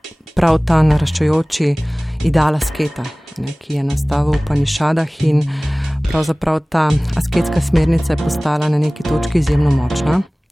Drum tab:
CC |----------------|------------x---|----------------|
HH |xxxxxxxxxxxxxxxx|xxxxxxxxxxxx----|xxxxxxxxxxxxxxxx|
SD |----r-------r-r-|----r-----------|----r-------r---|
BD |----o-------o---|----o-------o---|----o-------o---|